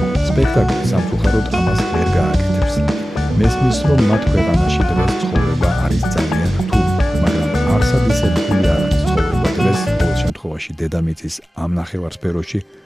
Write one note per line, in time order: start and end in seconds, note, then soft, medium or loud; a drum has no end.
0.00 0.10 F#3 medium
0.00 0.17 B3 medium
0.00 muted clean electric guitar stroke medium
0.15 0.39 D2 medium
0.15 0.31 D4 loud
0.15 muted clean electric guitar stroke soft
0.15 kick medium
0.15 closed hi-hat medium
0.28 0.38 F#3 medium
0.28 0.38 D#4 medium
0.28 muted clean electric guitar stroke medium
0.36 0.56 E4 loud
0.41 0.65 A4 medium
0.41 0.57 D5 medium
0.41 0.57 F#5 loud
0.41 muted clean electric guitar stroke soft
0.41 kick medium
0.41 closed hi-hat medium
0.54 0.69 B1 medium
0.54 0.65 A3 medium
0.54 0.81 F#4 medium
0.54 muted clean electric guitar stroke soft
0.69 muted clean electric guitar stroke soft
0.69 snare loud
0.69 clap medium
0.69 closed hi-hat medium
0.84 0.96 B2 loud
0.84 0.93 F#3 medium
0.97 1.07 F#3 medium
0.97 1.15 A4 medium
0.97 1.12 D5 medium
0.97 1.11 G#5 medium
0.97 closed hi-hat medium
1.12 1.24 A1 medium
1.12 muted clean electric guitar stroke soft
1.24 1.61 B1 loud
1.24 1.47 A4 medium
1.24 1.47 D5 medium
1.24 1.48 F#5 medium
1.24 kick loud
1.24 closed hi-hat loud
1.40 muted clean electric guitar stroke soft
1.51 1.62 A3 medium
1.51 2.36 F#4 loud
1.51 muted clean electric guitar stroke soft
1.51 closed hi-hat medium
1.67 1.79 A1 medium
1.67 1.75 F#3 medium
1.67 1.78 A4 soft
1.67 1.78 D5 medium
1.67 1.79 F#5 medium
1.79 muted clean electric guitar stroke soft
1.79 snare loud
1.79 clap medium
1.79 closed hi-hat medium
1.94 2.03 A3 medium
1.94 2.05 A4 medium
1.94 2.05 D5 medium
1.94 2.07 G#5 medium
1.94 muted fingered electric bass stroke soft
2.06 2.20 F#1 medium
2.06 muted clean electric guitar stroke soft
2.06 closed hi-hat medium
2.19 2.31 F#3 medium
2.19 muted clean electric guitar stroke soft
2.33 2.58 F#2 loud
2.33 3.17 D4 loud
2.33 muted clean electric guitar stroke soft
2.33 kick loud
2.33 closed hi-hat loud
2.49 2.58 F#3 medium
2.61 2.79 A4 medium
2.61 2.75 D5 medium
2.61 2.75 G#5 medium
2.61 muted clean electric guitar stroke soft
2.61 kick loud
2.61 closed hi-hat medium
2.76 2.88 D2 medium
2.76 2.85 A3 medium
2.76 muted clean electric guitar stroke soft
2.88 2.99 A3 medium
2.88 muted clean electric guitar stroke soft
2.88 snare loud
2.88 clap medium
2.88 closed hi-hat medium
3.16 3.30 D2 medium
3.16 3.34 A4 medium
3.16 3.31 D5 medium
3.16 3.30 F#5 medium
3.16 muted clean electric guitar stroke soft
3.16 closed hi-hat medium
3.30 3.44 A1 medium
3.30 3.39 B3 medium
3.30 muted clean electric guitar stroke medium
3.43 3.81 B1 loud
3.43 3.75 F#4 loud
3.43 3.66 A4 medium
3.43 3.66 D5 medium
3.43 3.66 F#5 medium
3.43 kick loud
3.43 closed hi-hat loud
3.58 muted clean electric guitar stroke soft
3.70 3.80 A3 medium
3.70 4.02 D4 medium
3.70 muted clean electric guitar stroke soft
3.70 closed hi-hat medium
3.84 3.98 E2 medium
3.84 3.94 B3 medium
3.84 3.97 A4 soft
3.84 3.97 D5 soft
3.84 3.98 G#5 soft
3.98 4.20 B3 medium
3.98 muted clean electric guitar stroke soft
3.98 snare loud
3.98 clap medium
3.98 closed hi-hat medium
4.13 4.22 B3 medium
4.13 4.24 A4 medium
4.13 4.25 D5 medium
4.13 4.26 G#5 medium
4.13 muted fingered electric bass stroke soft
4.18 4.36 D4 medium
4.25 4.39 D2 loud
4.25 muted clean electric guitar stroke soft
4.25 kick medium
4.25 closed hi-hat medium
4.37 4.49 A3 medium
4.37 4.58 E4 loud
4.37 muted clean electric guitar stroke soft
4.53 4.78 D2 medium
4.53 4.83 F#4 loud
4.53 muted clean electric guitar stroke soft
4.53 kick medium
4.53 closed hi-hat loud
4.66 4.76 A3 medium
4.66 muted clean electric guitar stroke soft
4.79 5.02 A4 medium
4.79 4.94 D5 medium
4.79 4.93 F#5 medium
4.79 muted clean electric guitar stroke soft
4.79 kick medium
4.79 closed hi-hat medium
4.83 5.33 F#4 medium
4.94 5.08 B1 medium
4.94 5.03 F#3 medium
4.94 5.04 B3 medium
4.94 5.04 D4 medium
4.94 5.05 A4 loud
4.94 5.04 D5 medium
4.94 muted clean electric guitar stroke soft
5.06 muted clean electric guitar stroke soft
5.06 snare loud
5.06 clap medium
5.06 closed hi-hat medium
5.23 5.31 F#3 medium
5.34 5.60 B2 medium
5.34 5.45 A3 medium
5.34 5.53 B3 medium
5.34 5.54 D4 medium
5.34 5.53 A4 medium
5.34 5.47 D5 medium
5.34 5.54 D5 medium
5.34 5.47 G#5 medium
5.34 kick medium
5.34 open hi-hat medium
5.47 muted clean electric guitar stroke soft
5.61 6.04 B1 loud
5.61 5.84 A4 medium
5.61 5.85 D5 medium
5.61 5.85 F#5 medium
5.61 kick loud
5.61 closed hi-hat medium
5.61 shaker medium
5.77 muted clean electric guitar stroke soft
5.77 shaker medium
5.89 6.00 A3 medium
5.89 muted clean electric guitar stroke soft
5.89 closed hi-hat medium
5.89 shaker medium
6.03 6.16 A1 medium
6.03 6.14 F#3 medium
6.03 6.15 A4 medium
6.03 6.17 D5 medium
6.03 6.17 F#5 medium
6.03 shaker medium
6.17 muted clean electric guitar stroke soft
6.17 snare loud
6.17 clap medium
6.17 closed hi-hat medium
6.17 shaker medium
6.32 6.41 A3 medium
6.32 6.44 A4 medium
6.32 6.45 D5 medium
6.32 6.47 G#5 medium
6.32 muted fingered electric bass stroke soft
6.32 shaker medium
6.44 6.58 F#1 medium
6.44 muted clean electric guitar stroke soft
6.44 closed hi-hat medium
6.44 shaker medium
6.59 6.68 F#3 medium
6.59 muted clean electric guitar stroke soft
6.59 shaker soft
6.71 6.97 F#2 loud
6.71 7.01 F#4 loud
6.71 muted clean electric guitar stroke soft
6.71 kick loud
6.71 closed hi-hat loud
6.71 shaker medium
6.87 6.96 F#3 medium
6.87 shaker medium
6.98 7.56 D4 loud
6.98 7.17 A4 medium
6.98 7.12 D5 medium
6.98 7.12 G#5 medium
6.98 muted clean electric guitar stroke soft
6.98 kick medium
6.98 closed hi-hat medium
7.12 7.25 D2 medium
7.12 7.23 A3 medium
7.12 muted clean electric guitar stroke soft
7.12 shaker medium
7.26 7.37 A3 medium
7.26 muted clean electric guitar stroke soft
7.26 snare loud
7.26 clap medium
7.26 closed hi-hat medium
7.26 shaker medium
7.43 shaker medium
7.53 7.67 D2 medium
7.53 8.09 B3 medium
7.53 7.72 A4 medium
7.53 7.68 D5 medium
7.53 7.67 F#5 medium
7.53 muted clean electric guitar stroke soft
7.53 closed hi-hat medium
7.53 shaker medium
7.67 7.79 A1 medium
7.67 7.77 B3 medium
7.67 muted clean electric guitar stroke soft
7.67 shaker medium
7.80 8.19 B1 loud
7.80 8.03 A4 medium
7.80 8.03 D5 medium
7.80 8.04 F#5 loud
7.80 kick loud
7.80 closed hi-hat loud
7.80 shaker medium
7.96 muted clean electric guitar stroke soft
7.96 shaker medium
8.08 8.19 A3 medium
8.08 8.60 D4 loud
8.08 muted clean electric guitar stroke soft
8.08 closed hi-hat medium
8.08 shaker medium
8.23 8.35 E2 medium
8.23 8.33 F#3 medium
8.23 8.35 A4 soft
8.23 8.35 D5 medium
8.23 8.37 G#5 medium
8.23 shaker soft
8.36 muted clean electric guitar stroke soft
8.36 snare loud
8.36 clap medium
8.36 closed hi-hat medium
8.36 shaker medium
8.50 8.60 A3 medium
8.50 8.62 A4 medium
8.50 8.62 D5 medium
8.50 8.63 G#5 medium
8.50 muted fingered electric bass stroke soft
8.50 shaker medium
8.63 8.77 D2 loud
8.63 9.06 D4 loud
8.63 muted clean electric guitar stroke soft
8.63 kick medium
8.63 closed hi-hat medium
8.63 shaker medium
8.77 8.87 F#3 medium
8.77 muted clean electric guitar stroke soft
8.77 shaker medium
8.91 9.15 D2 medium
8.91 muted clean electric guitar stroke soft
8.91 kick loud
8.91 closed hi-hat medium
8.91 shaker medium
9.05 9.15 F#3 medium
9.05 9.16 F#4 loud
9.05 muted clean electric guitar stroke soft
9.05 shaker medium
9.17 9.34 A4 loud
9.17 9.40 A4 medium
9.17 9.33 D5 medium
9.17 9.31 F#5 medium
9.17 kick medium
9.17 closed hi-hat medium
9.32 9.44 B1 medium
9.32 9.42 A3 medium
9.32 9.43 F#4 medium
9.32 muted clean electric guitar stroke soft
9.32 shaker medium
9.44 9.51 E4 medium
9.44 muted clean electric guitar stroke soft
9.44 snare loud
9.44 clap medium
9.44 closed hi-hat medium
9.44 shaker medium
9.59 9.72 B2 loud
9.59 9.69 F#3 medium
9.59 9.85 F#4 loud
9.59 shaker medium
9.72 9.83 F#3 medium
9.72 9.91 A4 medium
9.72 9.87 D5 medium
9.72 9.87 G#5 medium
9.72 closed hi-hat medium
9.72 shaker medium
9.86 9.99 A1 medium
9.86 10.30 D4 medium
9.86 muted clean electric guitar stroke medium
9.86 shaker medium
9.99 10.30 B1 loud
9.99 10.22 A4 medium
9.99 10.22 D5 medium
9.99 10.23 F#5 medium
9.99 kick loud
9.99 closed hi-hat loud
9.99 shaker medium
10.15 muted clean electric guitar stroke soft
10.15 shaker medium
10.27 closed hi-hat medium
10.27 shaker medium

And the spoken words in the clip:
სპექტაკლი სამწუხაროდ ამას ვერ გააკეთებს. მესმის რომ მათ ქვეყანაში დღეს ცხოვრება არის ძალიან რთული, მაგრამ არსად ისე რთული არ არის ცხოვრება დღეს ყოველ შემთხვევაში დედამიწის ამ ნახევარსფეროში,